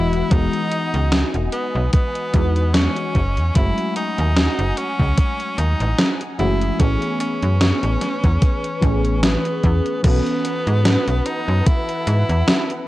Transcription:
Already playing: E1 E3 G#3 B3 E4 F#4 D#5 F#5 G#5
0.13 closed hi-hat
0.30 E1 E3 G#3 B3 D#4 F#4, kick, closed hi-hat
0.53 closed hi-hat
0.72 closed hi-hat
0.94 C#2, closed hi-hat
1.12 snare, closed hi-hat
1.34 E1, closed hi-hat
1.52 B3, closed hi-hat
1.75 B1
1.93 B3, kick, closed hi-hat
2.15 closed hi-hat
2.33 E2 E3 G#3 B3 D#4 F#4, kick, closed hi-hat
2.56 closed hi-hat
2.74 C#4, snare, closed hi-hat
2.96 closed hi-hat
3.15 F#1 F#5, kick, closed hi-hat
3.37 E2, closed hi-hat
3.54 F#1 F#3 G#3 A3 C#4 E4 F#4, kick, closed hi-hat
3.78 closed hi-hat
3.96 D#4, closed hi-hat
4.18 D#2, closed hi-hat
4.36 snare, closed hi-hat
4.59 F#1, closed hi-hat
4.77 C#4 D#6, closed hi-hat
5.00 C#2, kick
5.18 kick, closed hi-hat
5.40 closed hi-hat
5.58 D#2 D#4, closed hi-hat
5.80 A1, closed hi-hat
5.99 snare, closed hi-hat
6.21 closed hi-hat
6.38 F#1 E3 G#3 A3 C#4 E4 F#4, closed hi-hat
6.61 closed hi-hat
6.78 A1 E3 A3 B3 C#4 G#4 B4 C#6, kick, closed hi-hat
7.02 closed hi-hat
7.20 C#4, closed hi-hat
7.42 F#2, closed hi-hat
7.61 snare, closed hi-hat
7.83 A1, closed hi-hat
8.01 snare, closed hi-hat
8.24 E2, kick, closed hi-hat
8.42 kick, closed hi-hat
8.64 closed hi-hat
8.81 A1 E3 A3 B3 C#4 G#4, kick, closed hi-hat
9.05 closed hi-hat
9.23 B3, snare, closed hi-hat
9.45 closed hi-hat
9.63 E2, kick, closed hi-hat
9.86 closed hi-hat
10.02 B1 E3 B3 C#4 F#4 A4 B4 F#5 A5, kick, closed hi-hat, crash
10.26 closed hi-hat
10.45 closed hi-hat
10.67 G#2, closed hi-hat
10.85 snare, closed hi-hat
11.08 B1, closed hi-hat
11.26 D#4, closed hi-hat
11.48 F#2
11.66 E4, kick, closed hi-hat
11.89 closed hi-hat
12.07 G#2, closed hi-hat
12.29 E2, closed hi-hat
12.48 snare, closed hi-hat
12.70 closed hi-hat

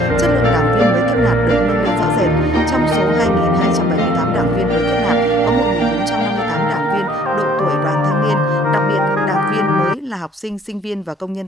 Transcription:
Already playing: A#2 F3 D4
0.01 F4
0.05 D4 A#4
0.10 A#1 A#4
0.43 A#3 C4 A4 D5 F5
0.79 A#3 D5 F5
1.14 A#1 A#3 A#4
1.49 A#3 D4 D5 F5
1.67 A4
1.84 A#3 D4 F4 D5 F5
2.01 D#3
2.05 D#4
2.10 G4
2.14 A#4
2.19 D#2 D#4 F4
2.54 A#3 D#4 D#5 G5
2.90 A#3 A#4 D#5 G5
3.07 F3
3.12 D#4
3.16 F4
3.21 C4 G4 A4
3.25 F2
3.60 A3 D#5 F5
3.79 F4
3.97 A3 A4 D#5 F5
4.15 A#2
4.19 D4
4.24 F4
4.28 A#4
4.33 A#1 D4 A#4
4.69 A#3 F5 G5
5.08 A#3 F5
5.44 A#1 A#5
5.80 A#3 F5 G5
6.19 A#3 F5
6.37 A4 F5
6.54 D#3 D#4 A#4
6.72 D#4
6.90 A#3 G5
7.08 G4 D#5
7.26 A#4 C5 G5
7.43 G4
7.59 D3 D4 D5
7.76 D4
7.94 A#3 A#5
8.12 F4 C5
8.30 A#4 A#5
8.47 F4
8.64 D#3 D#4 A#4
8.81 G3
8.98 D#4 G5
9.17 G#4 A#4
9.34 G4 G5
9.52 A#4
9.68 D#3 D#4 G4
9.84 G3

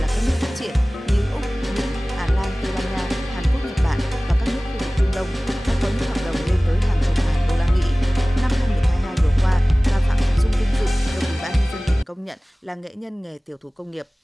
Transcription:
Already playing: F1 G#3 A#3 F4 G#4 C5 F5
0.08 G#4, open hi-hat, tabla na
0.27 D#2, snare, tabla na
0.41 C5, snare, ride, tabla na
0.60 F5, ride, tabla na
0.75 kick, ride, tabla na
0.93 F4, tabla na
1.08 G1 C#4 G4, kick, ride, tabla na
1.27 tabla na
1.42 A#4, ride, tabla na
1.61 snare, tabla na
1.76 C#5, snare, ride, tabla na
1.94 G5, ride, tabla na
2.09 ride, tabla na
2.28 G4, kick, tabla na
2.43 G4, ride, tabla na
2.63 snare
2.77 A#4, snare, ride, tabla na
2.96 snare, tabla na
3.10 C#5, snare, ride, tabla na
3.29 G5, tabla na
3.44 kick, ride, tabla na
3.64 G4, tabla na
3.77 G1 G4, kick, ride, tabla na
3.97 snare, tabla na
4.11 A#4, ride, tabla na
4.30 kick, tabla na
4.46 C#5, snare, ride, tabla na
4.64 G5, tabla na
4.79 snare, ride, tabla na
4.97 G4, kick, tabla na
5.13 G4, ride, tabla na
5.34 snare
5.47 G5, snare, ride, tabla na
5.65 F1, snare, ride, tabla na
5.80 G1 G4, snare, ride, tabla na
5.99 A#4, snare, ride, tabla na
6.15 snare, ride, tabla na
6.33 A#4, snare, ride, tabla na
6.47 F1 G#3 C4 F4, kick, ride, tabla na
6.66 tabla na
6.82 G#4, ride, tabla na
7.01 snare, tabla na
7.16 C5, snare, ride, tabla na
7.34 F5, ride, tabla na
7.49 ride, tabla na
7.68 F4, kick, tabla na
7.82 F4, ride, tabla na
8.02 snare
8.15 G#4, snare, ride, tabla na
8.36 snare, tabla na
8.50 C5, snare, ride, tabla na
8.70 F5, tabla na
8.83 kick, ride, tabla na
9.02 F4, tabla na
9.17 F1 F4 G5, kick, ride, tabla na
9.37 snare, tabla na
9.52 G#4, ride, tabla na
9.70 kick, tabla na
9.84 C5, snare, ride, tabla na
10.04 F5, tabla na
10.18 snare, ride, tabla na
10.37 F4, kick, tabla na
10.53 F4, ride, tabla na
10.73 snare
10.85 G#4, open hi-hat, tabla na
11.05 D#2, snare, tabla na
11.20 C5, snare, ride, tabla na
11.38 F5, ride, tabla na
11.53 kick, ride, tabla na
11.73 F4
11.87 G1 A#3 C#4 G4, kick, ride, tabla na

